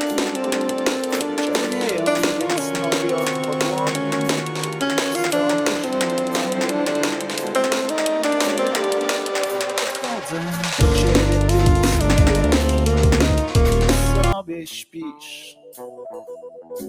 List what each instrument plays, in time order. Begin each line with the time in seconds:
Already playing: string section G3 F4 A4 A#4 D5, tenor saxophone D4, riser
0.01 snare, closed hi-hat
0.10 closed hi-hat
0.18 snare, closed hi-hat
0.27 snare
0.35 tenor saxophone C4, closed hi-hat
0.44 closed hi-hat
0.52 snare, closed hi-hat
0.61 closed hi-hat
0.69 kick, closed hi-hat
0.78 closed hi-hat
0.86 snare, closed hi-hat
0.95 kick
1.04 closed hi-hat
1.12 snare
1.21 tenor saxophone D4, kick, closed hi-hat
1.38 tenor saxophone D4, snare, closed hi-hat
1.47 closed hi-hat
1.55 snare, closed hi-hat
1.64 snare
1.72 closed hi-hat
1.81 snare, closed hi-hat
1.89 closed hi-hat
1.98 closed hi-hat
2.06 tenor saxophone D4, kick, closed hi-hat
2.15 snare, closed hi-hat
2.23 snare, closed hi-hat
2.40 string section D#3 F#4 C#6, tenor saxophone F4, closed hi-hat
2.50 snare
2.58 tenor saxophone C#4, kick, closed hi-hat
2.75 snare, closed hi-hat
2.84 closed hi-hat
2.92 snare, closed hi-hat
3.01 snare
3.09 tenor saxophone C4, closed hi-hat
3.18 closed hi-hat
3.27 snare, closed hi-hat
3.35 closed hi-hat
3.44 kick, closed hi-hat
3.53 closed hi-hat
3.61 snare, closed hi-hat
3.70 kick
3.78 closed hi-hat
3.87 snare
3.95 tenor saxophone C#4, kick, closed hi-hat
4.12 tenor saxophone C#4, snare, closed hi-hat
4.21 closed hi-hat
4.29 snare, closed hi-hat
4.38 snare
4.46 closed hi-hat
4.55 snare, closed hi-hat
4.63 closed hi-hat
4.73 closed hi-hat
4.81 tenor saxophone C#4, kick, closed hi-hat
4.90 snare, closed hi-hat
4.98 snare, closed hi-hat
5.15 tenor saxophone F4, closed hi-hat
5.24 snare
5.32 string section D3 E4 F4 A4 C5, tenor saxophone D4, kick, closed hi-hat
5.49 snare, closed hi-hat
5.58 closed hi-hat
5.66 snare, closed hi-hat
5.75 snare
5.84 tenor saxophone C4, closed hi-hat
5.93 closed hi-hat
6.01 snare, closed hi-hat
6.10 closed hi-hat
6.18 kick, closed hi-hat
6.27 closed hi-hat
6.35 snare, closed hi-hat
6.44 kick
6.52 closed hi-hat
6.61 snare
6.69 tenor saxophone D4, kick, closed hi-hat
6.86 tenor saxophone D4, snare, closed hi-hat
6.95 closed hi-hat
7.03 snare, closed hi-hat
7.12 snare
7.21 closed hi-hat
7.30 snare, closed hi-hat
7.38 closed hi-hat
7.47 closed hi-hat
7.55 tenor saxophone C4, kick, closed hi-hat
7.64 snare, closed hi-hat
7.72 snare, closed hi-hat
7.89 string section C3 D#3 G4 A#4 D5, tenor saxophone D#4, closed hi-hat
7.98 snare
8.06 kick, closed hi-hat
8.23 tenor saxophone D4, snare, closed hi-hat
8.32 closed hi-hat
8.40 snare, closed hi-hat
8.49 snare
8.58 tenor saxophone C4, closed hi-hat
8.67 closed hi-hat
8.75 tenor saxophone G3, snare, closed hi-hat
8.84 closed hi-hat
8.92 kick, closed hi-hat
9.01 closed hi-hat
9.09 snare, closed hi-hat
9.18 kick
9.26 closed hi-hat
9.35 snare
9.43 kick, closed hi-hat
9.61 snare, closed hi-hat
9.70 closed hi-hat
9.78 snare, closed hi-hat
9.87 snare
9.95 closed hi-hat
10.04 snare, closed hi-hat
10.64 snare
10.73 snare
10.81 analog synth bass G1, tenor saxophone A#3, string section F4 A4 A#4, kick, closed hi-hat, crash
10.90 snare
10.98 closed hi-hat
11.07 snare, closed hi-hat
11.15 tenor saxophone D4, snare, closed hi-hat
11.24 snare
11.32 closed hi-hat
11.41 closed hi-hat
11.49 tenor saxophone F4, closed hi-hat
11.58 snare
11.66 kick, closed hi-hat
11.75 closed hi-hat
11.83 snare, closed hi-hat
11.92 kick, snare
12.01 analog synth bass G1, tenor saxophone D4, closed hi-hat
12.10 snare
12.17 kick, closed hi-hat
12.27 snare
12.35 closed hi-hat
12.44 analog synth bass D2, closed hi-hat
12.52 tenor saxophone C4, snare, closed hi-hat
12.61 snare
12.69 closed hi-hat
12.78 closed hi-hat
12.86 tenor saxophone A#3, closed hi-hat
12.96 snare
13.03 kick, closed hi-hat
13.12 snare, closed hi-hat
13.20 tenor saxophone D#4, snare, closed hi-hat
13.30 kick
13.37 string section F#3 C#6, closed hi-hat
13.47 snare
13.55 analog synth bass D#1, tenor saxophone A#3, kick, closed hi-hat
13.64 snare
13.72 closed hi-hat
13.81 snare, closed hi-hat
13.89 tenor saxophone C#4, snare, closed hi-hat
13.97 snare
14.06 closed hi-hat
14.15 closed hi-hat
14.23 tenor saxophone F4, closed hi-hat